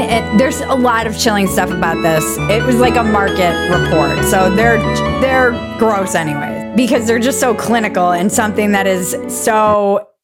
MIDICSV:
0, 0, Header, 1, 5, 480
1, 0, Start_track
1, 0, Key_signature, 3, "major"
1, 0, Tempo, 451807
1, 103, Time_signature, 3, 2, 24, 8
1, 5382, Tempo, 474308
1, 7302, Tempo, 451467
1, 10258, End_track
2, 0, Start_track
2, 0, Title_t, "Violin"
2, 0, Program_c, 0, 40
2, 99, Note_on_c, 0, 83, 101
2, 1053, Note_off_c, 0, 83, 0
2, 1549, Note_on_c, 0, 85, 92
2, 1634, Note_off_c, 0, 85, 0
2, 1811, Note_on_c, 0, 90, 95
2, 1896, Note_off_c, 0, 90, 0
2, 2049, Note_on_c, 0, 88, 99
2, 2282, Note_off_c, 0, 88, 0
2, 2287, Note_on_c, 0, 88, 119
2, 2372, Note_off_c, 0, 88, 0
2, 2525, Note_on_c, 0, 86, 124
2, 2642, Note_off_c, 0, 86, 0
2, 2657, Note_on_c, 0, 88, 113
2, 2702, Note_off_c, 0, 88, 0
2, 2758, Note_on_c, 0, 90, 109
2, 2843, Note_off_c, 0, 90, 0
2, 2998, Note_on_c, 0, 88, 104
2, 3233, Note_off_c, 0, 88, 0
2, 3242, Note_on_c, 0, 93, 108
2, 3327, Note_off_c, 0, 93, 0
2, 3476, Note_on_c, 0, 92, 115
2, 3561, Note_off_c, 0, 92, 0
2, 3711, Note_on_c, 0, 92, 127
2, 3954, Note_on_c, 0, 90, 127
2, 3970, Note_off_c, 0, 92, 0
2, 4088, Note_on_c, 0, 92, 127
2, 4104, Note_off_c, 0, 90, 0
2, 4188, Note_off_c, 0, 92, 0
2, 4195, Note_on_c, 0, 88, 127
2, 4432, Note_on_c, 0, 90, 120
2, 4448, Note_off_c, 0, 88, 0
2, 4659, Note_on_c, 0, 88, 104
2, 4675, Note_off_c, 0, 90, 0
2, 4890, Note_on_c, 0, 86, 113
2, 4906, Note_off_c, 0, 88, 0
2, 5137, Note_on_c, 0, 83, 125
2, 5153, Note_off_c, 0, 86, 0
2, 5369, Note_on_c, 0, 85, 116
2, 5385, Note_off_c, 0, 83, 0
2, 5601, Note_off_c, 0, 85, 0
2, 5607, Note_on_c, 0, 83, 103
2, 5847, Note_off_c, 0, 83, 0
2, 5854, Note_on_c, 0, 83, 88
2, 6350, Note_on_c, 0, 81, 73
2, 6365, Note_off_c, 0, 83, 0
2, 7067, Note_off_c, 0, 81, 0
2, 7795, Note_on_c, 0, 73, 72
2, 8272, Note_on_c, 0, 69, 64
2, 8288, Note_off_c, 0, 73, 0
2, 8742, Note_off_c, 0, 69, 0
2, 8748, Note_on_c, 0, 71, 71
2, 9708, Note_on_c, 0, 69, 68
2, 9724, Note_off_c, 0, 71, 0
2, 10185, Note_off_c, 0, 69, 0
2, 10190, Note_on_c, 0, 68, 68
2, 10258, Note_off_c, 0, 68, 0
2, 10258, End_track
3, 0, Start_track
3, 0, Title_t, "Viola"
3, 0, Program_c, 1, 41
3, 97, Note_on_c, 1, 71, 87
3, 1291, Note_off_c, 1, 71, 0
3, 1566, Note_on_c, 1, 69, 87
3, 2045, Note_on_c, 1, 73, 82
3, 2061, Note_off_c, 1, 69, 0
3, 2521, Note_off_c, 1, 73, 0
3, 2527, Note_on_c, 1, 71, 99
3, 2999, Note_on_c, 1, 68, 92
3, 3015, Note_off_c, 1, 71, 0
3, 3471, Note_off_c, 1, 68, 0
3, 3478, Note_on_c, 1, 68, 96
3, 3938, Note_off_c, 1, 68, 0
3, 3945, Note_on_c, 1, 71, 116
3, 4891, Note_on_c, 1, 74, 122
3, 4907, Note_off_c, 1, 71, 0
3, 5849, Note_off_c, 1, 74, 0
3, 5855, Note_on_c, 1, 76, 79
3, 6283, Note_off_c, 1, 76, 0
3, 6337, Note_on_c, 1, 73, 80
3, 6418, Note_off_c, 1, 73, 0
3, 6582, Note_on_c, 1, 78, 74
3, 6821, Note_on_c, 1, 76, 75
3, 6836, Note_off_c, 1, 78, 0
3, 7058, Note_off_c, 1, 76, 0
3, 7064, Note_on_c, 1, 76, 69
3, 7292, Note_off_c, 1, 76, 0
3, 7298, Note_on_c, 1, 61, 65
3, 8704, Note_off_c, 1, 61, 0
3, 8743, Note_on_c, 1, 59, 64
3, 10174, Note_on_c, 1, 61, 69
3, 10190, Note_off_c, 1, 59, 0
3, 10258, Note_off_c, 1, 61, 0
3, 10258, End_track
4, 0, Start_track
4, 0, Title_t, "Cello"
4, 0, Program_c, 2, 42
4, 100, Note_on_c, 2, 59, 85
4, 1053, Note_off_c, 2, 59, 0
4, 1556, Note_on_c, 2, 61, 106
4, 1806, Note_on_c, 2, 66, 90
4, 1822, Note_off_c, 2, 61, 0
4, 2050, Note_on_c, 2, 64, 78
4, 2066, Note_off_c, 2, 66, 0
4, 2276, Note_off_c, 2, 64, 0
4, 2283, Note_on_c, 2, 64, 95
4, 2514, Note_off_c, 2, 64, 0
4, 2521, Note_on_c, 2, 62, 89
4, 2645, Note_on_c, 2, 64, 98
4, 2661, Note_off_c, 2, 62, 0
4, 2772, Note_on_c, 2, 66, 121
4, 2788, Note_off_c, 2, 64, 0
4, 3008, Note_on_c, 2, 64, 122
4, 3024, Note_off_c, 2, 66, 0
4, 3240, Note_off_c, 2, 64, 0
4, 3246, Note_on_c, 2, 69, 104
4, 3484, Note_on_c, 2, 68, 113
4, 3500, Note_off_c, 2, 69, 0
4, 3710, Note_off_c, 2, 68, 0
4, 3717, Note_on_c, 2, 68, 117
4, 3952, Note_on_c, 2, 66, 109
4, 3968, Note_off_c, 2, 68, 0
4, 4072, Note_on_c, 2, 68, 107
4, 4088, Note_off_c, 2, 66, 0
4, 4188, Note_off_c, 2, 68, 0
4, 4196, Note_on_c, 2, 64, 127
4, 4281, Note_off_c, 2, 64, 0
4, 4428, Note_on_c, 2, 66, 127
4, 4513, Note_off_c, 2, 66, 0
4, 4663, Note_on_c, 2, 64, 93
4, 4899, Note_on_c, 2, 62, 118
4, 4915, Note_off_c, 2, 64, 0
4, 5136, Note_off_c, 2, 62, 0
4, 5142, Note_on_c, 2, 59, 83
4, 5374, Note_off_c, 2, 59, 0
4, 5381, Note_on_c, 2, 61, 102
4, 5612, Note_off_c, 2, 61, 0
4, 5620, Note_on_c, 2, 59, 94
4, 5701, Note_off_c, 2, 59, 0
4, 5862, Note_on_c, 2, 59, 90
4, 6346, Note_on_c, 2, 57, 72
4, 6362, Note_off_c, 2, 59, 0
4, 7066, Note_off_c, 2, 57, 0
4, 7298, Note_on_c, 2, 69, 88
4, 7347, Note_off_c, 2, 69, 0
4, 7428, Note_on_c, 2, 66, 79
4, 7475, Note_off_c, 2, 66, 0
4, 7537, Note_on_c, 2, 69, 81
4, 7785, Note_on_c, 2, 68, 95
4, 7801, Note_off_c, 2, 69, 0
4, 8152, Note_on_c, 2, 66, 76
4, 8168, Note_off_c, 2, 68, 0
4, 8260, Note_off_c, 2, 66, 0
4, 8267, Note_on_c, 2, 61, 75
4, 8498, Note_off_c, 2, 61, 0
4, 8505, Note_on_c, 2, 64, 81
4, 8590, Note_off_c, 2, 64, 0
4, 8737, Note_on_c, 2, 62, 71
4, 8978, Note_on_c, 2, 61, 76
4, 8994, Note_off_c, 2, 62, 0
4, 9211, Note_off_c, 2, 61, 0
4, 9217, Note_on_c, 2, 59, 88
4, 9570, Note_off_c, 2, 59, 0
4, 9584, Note_on_c, 2, 61, 65
4, 9632, Note_off_c, 2, 61, 0
4, 9695, Note_on_c, 2, 62, 77
4, 10180, Note_on_c, 2, 71, 90
4, 10196, Note_off_c, 2, 62, 0
4, 10258, Note_off_c, 2, 71, 0
4, 10258, End_track
5, 0, Start_track
5, 0, Title_t, "Grand piano"
5, 0, Program_c, 3, 0
5, 0, Control_c, 3, 64, 127
5, 0, Note_on_c, 3, 42, 97
5, 0, Note_on_c, 3, 57, 69
5, 0, Note_on_c, 3, 62, 71
5, 0, Note_on_c, 3, 69, 77
5, 102, Note_on_c, 3, 40, 86
5, 124, Control_c, 3, 64, 0
5, 126, Note_off_c, 3, 69, 0
5, 130, Note_off_c, 3, 42, 0
5, 133, Note_off_c, 3, 57, 0
5, 135, Note_off_c, 3, 62, 0
5, 281, Control_c, 3, 64, 127
5, 337, Note_off_c, 3, 40, 0
5, 341, Note_on_c, 3, 59, 63
5, 344, Note_on_c, 3, 64, 60
5, 346, Note_on_c, 3, 69, 68
5, 561, Note_off_c, 3, 59, 0
5, 563, Note_off_c, 3, 64, 0
5, 564, Note_off_c, 3, 69, 0
5, 583, Note_on_c, 3, 59, 59
5, 588, Note_on_c, 3, 64, 47
5, 592, Note_on_c, 3, 69, 58
5, 804, Note_off_c, 3, 59, 0
5, 806, Note_off_c, 3, 64, 0
5, 809, Note_off_c, 3, 69, 0
5, 822, Note_on_c, 3, 59, 55
5, 828, Note_on_c, 3, 64, 54
5, 832, Note_on_c, 3, 69, 59
5, 1045, Note_off_c, 3, 59, 0
5, 1048, Note_off_c, 3, 64, 0
5, 1051, Note_off_c, 3, 69, 0
5, 1073, Note_on_c, 3, 40, 74
5, 1097, Control_c, 3, 64, 0
5, 1258, Control_c, 3, 64, 127
5, 1311, Note_off_c, 3, 40, 0
5, 1312, Note_on_c, 3, 59, 55
5, 1319, Note_on_c, 3, 64, 58
5, 1323, Note_on_c, 3, 68, 61
5, 1535, Note_off_c, 3, 59, 0
5, 1539, Note_off_c, 3, 64, 0
5, 1541, Note_off_c, 3, 68, 0
5, 1559, Note_on_c, 3, 37, 78
5, 1585, Control_c, 3, 64, 0
5, 1742, Control_c, 3, 64, 127
5, 1797, Note_off_c, 3, 37, 0
5, 1799, Note_on_c, 3, 57, 62
5, 1801, Note_on_c, 3, 64, 65
5, 1805, Note_on_c, 3, 69, 66
5, 2019, Note_off_c, 3, 57, 0
5, 2020, Note_off_c, 3, 64, 0
5, 2023, Note_off_c, 3, 69, 0
5, 2044, Note_on_c, 3, 57, 64
5, 2049, Note_on_c, 3, 64, 60
5, 2056, Note_on_c, 3, 69, 67
5, 2261, Note_off_c, 3, 57, 0
5, 2263, Note_off_c, 3, 64, 0
5, 2267, Note_off_c, 3, 69, 0
5, 2284, Note_on_c, 3, 57, 62
5, 2292, Note_on_c, 3, 64, 62
5, 2292, Note_on_c, 3, 69, 72
5, 2499, Note_off_c, 3, 57, 0
5, 2504, Note_off_c, 3, 64, 0
5, 2504, Note_off_c, 3, 69, 0
5, 2525, Note_on_c, 3, 38, 92
5, 2546, Control_c, 3, 64, 0
5, 2738, Control_c, 3, 64, 127
5, 2756, Note_off_c, 3, 38, 0
5, 2771, Note_on_c, 3, 57, 69
5, 2776, Note_on_c, 3, 59, 74
5, 2779, Note_on_c, 3, 71, 80
5, 2982, Note_off_c, 3, 57, 0
5, 2985, Note_off_c, 3, 59, 0
5, 2987, Note_off_c, 3, 71, 0
5, 3004, Note_on_c, 3, 40, 99
5, 3021, Control_c, 3, 64, 0
5, 3189, Control_c, 3, 64, 127
5, 3234, Note_off_c, 3, 40, 0
5, 3253, Note_on_c, 3, 56, 71
5, 3254, Note_on_c, 3, 64, 80
5, 3260, Note_on_c, 3, 71, 85
5, 3460, Note_off_c, 3, 56, 0
5, 3461, Note_off_c, 3, 64, 0
5, 3464, Note_off_c, 3, 71, 0
5, 3481, Note_on_c, 3, 56, 67
5, 3488, Note_on_c, 3, 64, 68
5, 3492, Note_on_c, 3, 71, 75
5, 3692, Note_off_c, 3, 56, 0
5, 3696, Note_off_c, 3, 64, 0
5, 3698, Note_off_c, 3, 71, 0
5, 3719, Note_on_c, 3, 56, 80
5, 3722, Note_on_c, 3, 64, 86
5, 3726, Note_on_c, 3, 71, 84
5, 3930, Note_off_c, 3, 56, 0
5, 3931, Note_off_c, 3, 64, 0
5, 3933, Note_off_c, 3, 71, 0
5, 3953, Note_on_c, 3, 38, 103
5, 3972, Control_c, 3, 64, 0
5, 4158, Control_c, 3, 64, 127
5, 4181, Note_off_c, 3, 38, 0
5, 4188, Note_on_c, 3, 56, 78
5, 4195, Note_on_c, 3, 64, 83
5, 4198, Note_on_c, 3, 71, 88
5, 4400, Note_off_c, 3, 56, 0
5, 4403, Note_off_c, 3, 64, 0
5, 4405, Note_off_c, 3, 71, 0
5, 4428, Note_on_c, 3, 37, 108
5, 4443, Control_c, 3, 64, 0
5, 4632, Control_c, 3, 64, 127
5, 4655, Note_off_c, 3, 37, 0
5, 4667, Note_on_c, 3, 57, 85
5, 4671, Note_on_c, 3, 64, 82
5, 4673, Note_on_c, 3, 69, 90
5, 4878, Note_off_c, 3, 57, 0
5, 4880, Note_off_c, 3, 64, 0
5, 4881, Note_off_c, 3, 69, 0
5, 4904, Note_on_c, 3, 38, 98
5, 4916, Control_c, 3, 64, 0
5, 5056, Control_c, 3, 64, 127
5, 5134, Note_off_c, 3, 38, 0
5, 5148, Note_on_c, 3, 57, 74
5, 5151, Note_on_c, 3, 66, 75
5, 5156, Note_on_c, 3, 71, 76
5, 5362, Note_off_c, 3, 57, 0
5, 5364, Note_off_c, 3, 66, 0
5, 5367, Note_off_c, 3, 71, 0
5, 5385, Note_on_c, 3, 40, 94
5, 5403, Control_c, 3, 64, 0
5, 5566, Control_c, 3, 64, 127
5, 5612, Note_off_c, 3, 40, 0
5, 5617, Note_on_c, 3, 56, 64
5, 5622, Note_on_c, 3, 64, 64
5, 5833, Note_off_c, 3, 56, 0
5, 5836, Note_off_c, 3, 64, 0
5, 5863, Note_on_c, 3, 45, 77
5, 5877, Control_c, 3, 64, 0
5, 6086, Control_c, 3, 64, 127
5, 6095, Note_off_c, 3, 45, 0
5, 6097, Note_on_c, 3, 57, 55
5, 6100, Note_on_c, 3, 64, 58
5, 6107, Note_on_c, 3, 73, 55
5, 6316, Note_off_c, 3, 57, 0
5, 6317, Note_off_c, 3, 64, 0
5, 6321, Note_off_c, 3, 73, 0
5, 6342, Note_on_c, 3, 57, 50
5, 6344, Note_on_c, 3, 64, 56
5, 6352, Note_on_c, 3, 73, 60
5, 6559, Note_off_c, 3, 57, 0
5, 6560, Note_off_c, 3, 64, 0
5, 6564, Note_off_c, 3, 73, 0
5, 6575, Note_on_c, 3, 57, 53
5, 6582, Note_on_c, 3, 64, 51
5, 6584, Note_on_c, 3, 73, 63
5, 6794, Note_off_c, 3, 57, 0
5, 6798, Note_off_c, 3, 64, 0
5, 6799, Note_off_c, 3, 73, 0
5, 6814, Note_on_c, 3, 57, 56
5, 6817, Note_on_c, 3, 64, 54
5, 6821, Note_on_c, 3, 73, 60
5, 7034, Note_off_c, 3, 57, 0
5, 7036, Note_off_c, 3, 64, 0
5, 7038, Note_off_c, 3, 73, 0
5, 7061, Note_on_c, 3, 57, 59
5, 7066, Note_on_c, 3, 64, 55
5, 7069, Note_on_c, 3, 73, 60
5, 7276, Note_off_c, 3, 57, 0
5, 7279, Note_off_c, 3, 64, 0
5, 7280, Note_off_c, 3, 73, 0
5, 7295, Note_on_c, 3, 42, 71
5, 7320, Control_c, 3, 64, 0
5, 7476, Control_c, 3, 64, 127
5, 7536, Note_on_c, 3, 66, 59
5, 7780, Note_on_c, 3, 69, 54
5, 7926, Note_off_c, 3, 66, 0
5, 8020, Note_on_c, 3, 66, 55
5, 8169, Note_off_c, 3, 69, 0
5, 8261, Note_on_c, 3, 57, 55
5, 8409, Note_off_c, 3, 66, 0
5, 8504, Note_on_c, 3, 73, 59
5, 8649, Note_off_c, 3, 57, 0
5, 8703, Note_off_c, 3, 42, 0
5, 8744, Note_on_c, 3, 42, 69
5, 8746, Note_off_c, 3, 73, 0
5, 8769, Control_c, 3, 64, 0
5, 8916, Control_c, 3, 64, 127
5, 8988, Note_on_c, 3, 66, 57
5, 9216, Note_on_c, 3, 71, 55
5, 9367, Note_off_c, 3, 66, 0
5, 9456, Note_on_c, 3, 66, 55
5, 9601, Note_off_c, 3, 71, 0
5, 9700, Note_on_c, 3, 59, 58
5, 9842, Note_off_c, 3, 66, 0
5, 9935, Note_on_c, 3, 74, 59
5, 10085, Note_off_c, 3, 59, 0
5, 10136, Note_off_c, 3, 42, 0
5, 10178, Note_off_c, 3, 74, 0
5, 10178, Note_on_c, 3, 41, 67
5, 10201, Control_c, 3, 64, 0
5, 10258, Note_off_c, 3, 41, 0
5, 10258, End_track
0, 0, End_of_file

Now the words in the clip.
and eh, there's a lot of chilling stuff about this. It was like a market report. So they're they're gross anyways because they're just so clinical and something that is so